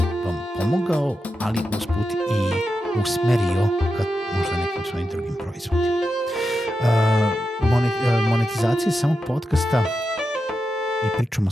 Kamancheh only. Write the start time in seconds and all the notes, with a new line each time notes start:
0.03 G4
0.11 F4
1.88 F4
2.20 C5
2.51 A#4
2.66 A4
2.83 F4
3.79 G4
3.86 F4
3.91 G4
5.71 F4
6.02 C5
6.35 A#4
6.68 A4
7.63 G4
8.58 F4
9.54 A4
9.85 E5
10.19 D5
10.35 C5
10.49 A4